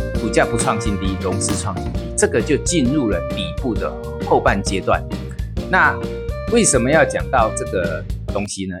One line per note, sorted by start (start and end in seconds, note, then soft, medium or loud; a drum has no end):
0.00 0.11 A1 medium
0.00 0.18 C5 medium
0.14 0.82 A#2 medium
0.14 0.70 A#3 medium
0.14 1.73 A#3 medium
0.14 0.70 D4 medium
0.14 0.70 F4 medium
0.14 1.73 F4 medium
0.14 1.51 A#4 loud
0.14 0.70 D5 medium
0.14 1.73 D5 medium
0.14 kick loud
0.14 snare loud
0.14 closed hi-hat medium
0.14 tambourine medium
0.42 closed hi-hat medium
0.42 tambourine soft
0.52 0.58 A#1 medium
0.59 0.81 A#2 loud
0.59 0.75 D4 medium
0.59 0.75 F4 medium
0.59 0.76 A#4 medium
0.59 snare loud
0.59 clap loud
0.59 closed hi-hat medium
0.59 tambourine loud
0.86 1.00 F2 loud
0.86 kick medium
0.86 closed hi-hat medium
0.86 tambourine medium
1.05 1.25 F2 medium
1.05 kick medium
1.05 snare medium
1.20 snare medium
1.31 1.45 G2 medium
1.31 1.55 A#3 loud
1.31 1.55 D4 medium
1.31 1.55 F4 medium
1.31 1.55 D5 loud
1.31 high tom medium
1.31 tambourine medium
1.41 high tom medium
1.49 1.60 F2 loud
1.49 1.65 D4 medium
1.49 1.65 F4 medium
1.49 1.66 A#4 loud
1.49 clap loud
1.49 mid tom medium
1.49 tambourine loud
1.64 mid tom medium
1.76 1.84 D2 medium
1.76 1.87 A#3 medium
1.76 1.87 D4 medium
1.76 1.87 F4 medium
1.76 1.87 F5 medium
1.76 floor tom loud
1.76 tambourine soft
1.86 1.93 A#1 loud
1.86 floor tom loud
1.94 2.15 A#1 medium
1.94 2.63 A#2 medium
1.94 2.50 A#3 medium
1.94 2.50 F4 medium
1.94 2.50 D5 medium
1.94 kick medium
1.94 snare medium
1.94 closed hi-hat medium
2.22 2.36 F2 medium
2.22 closed hi-hat soft
2.40 2.61 A#1 medium
2.40 2.55 D4 medium
2.40 2.56 F4 medium
2.40 2.66 A#4 medium
2.40 2.56 A#4 medium
2.40 snare loud
2.40 closed hi-hat medium
2.66 2.81 C2 medium
2.66 2.88 C5 medium
2.66 kick medium
2.66 closed hi-hat medium
2.85 2.96 A#1 medium
2.85 3.53 A#2 medium
2.85 3.41 C4 medium
2.85 3.41 G4 medium
2.85 3.41 D5 medium
2.85 3.13 D5 medium
2.85 kick medium
2.85 snare loud
2.85 closed hi-hat medium
3.00 muted fingered electric bass stroke soft
3.12 3.26 C2 medium
3.12 3.61 D5 loud
3.12 kick medium
3.12 closed hi-hat medium
3.30 3.51 C2 medium
3.30 3.46 D4 medium
3.30 3.46 G4 medium
3.30 3.47 C5 medium
3.30 snare medium
3.30 closed hi-hat medium
3.57 3.72 A1 medium
3.57 5.40 A#4 medium
3.57 kick medium
3.57 closed hi-hat medium
3.76 3.96 A#1 medium
3.76 4.44 A#2 medium
3.76 4.32 A#3 medium
3.76 4.32 G4 medium
3.76 4.32 D5 medium
3.76 kick loud
3.76 snare medium
3.76 closed hi-hat medium
4.03 4.17 D2 medium
4.03 closed hi-hat soft
4.20 4.42 G1 medium
4.20 4.36 D4 medium
4.20 4.37 G4 medium
4.20 4.37 A#4 medium
4.20 snare loud
4.20 closed hi-hat medium
4.47 4.62 A1 medium
4.47 kick medium
4.47 closed hi-hat medium
4.66 4.77 A#1 medium
4.66 5.34 A#2 medium
4.66 5.22 A#3 medium
4.66 5.22 G4 medium
4.66 5.22 D#5 medium
4.66 kick medium
4.66 snare loud
4.66 closed hi-hat medium
4.81 snare soft
4.93 5.08 C2 medium
4.93 kick medium
4.93 closed hi-hat medium
5.11 5.32 C2 medium
5.11 5.26 D#4 medium
5.11 5.27 G4 medium
5.11 5.28 A#4 medium
5.11 snare loud
5.11 closed hi-hat medium
5.38 5.53 A1 medium
5.38 kick medium
5.38 closed hi-hat medium
5.57 6.25 A#2 medium
5.57 6.13 A#3 medium
5.57 6.13 F4 medium
5.57 5.63 C5 medium
5.57 kick loud
5.57 snare medium
5.57 closed hi-hat medium
5.63 6.16 D5 medium
5.84 5.98 F2 medium
5.84 6.32 A#4 medium
5.84 closed hi-hat medium
6.01 6.23 A#1 medium
6.01 6.17 D4 medium
6.01 6.18 F4 medium
6.01 6.18 A#4 medium
6.01 snare loud
6.01 closed hi-hat medium
6.29 6.43 C2 medium
6.29 6.78 D5 loud
6.29 kick medium
6.29 closed hi-hat medium
6.47 6.58 A#1 medium
6.47 7.15 A#2 medium
6.47 7.03 C4 medium
6.47 7.03 G4 medium
6.47 7.03 D5 medium
6.47 kick medium
6.47 snare medium
6.47 closed hi-hat medium
6.61 muted fingered electric bass stroke soft
6.75 7.09 C2 medium
6.75 7.24 C5 medium
6.75 kick medium
6.75 closed hi-hat medium
6.92 7.08 D4 medium
6.92 7.08 G4 medium
6.92 7.09 C5 medium
6.92 snare loud
6.92 closed hi-hat medium
7.19 7.34 C2 medium
7.19 7.39 A#4 medium
7.19 kick medium
7.19 closed hi-hat medium
7.38 7.59 A#1 medium
7.38 8.06 A#2 medium
7.38 7.94 A#3 medium
7.38 7.94 G4 medium
7.38 7.94 D5 medium
7.38 7.82 D5 medium
7.38 kick medium
7.38 snare medium
7.38 closed hi-hat medium
7.65 7.79 D2 medium
7.65 closed hi-hat medium
7.82 8.04 G1 medium
7.82 7.98 D4 medium
7.82 7.98 G4 medium
7.82 7.99 A#4 medium
7.82 snare loud
7.82 closed hi-hat medium
8.10 8.24 A1 medium
8.10 kick medium
8.10 closed hi-hat medium
8.28 8.39 A#1 medium
8.28 8.46 A#2 medium
8.28 8.46 A#3 medium
8.28 8.46 G4 medium
8.28 8.46 D#5 medium
8.28 kick medium
8.28 snare loud
8.28 closed hi-hat medium
8.42 muted fingered electric bass stroke soft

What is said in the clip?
股价不创新低，融资创新低，这个就进入了底部的后半阶段，那。为什么要讲到这个东西呢？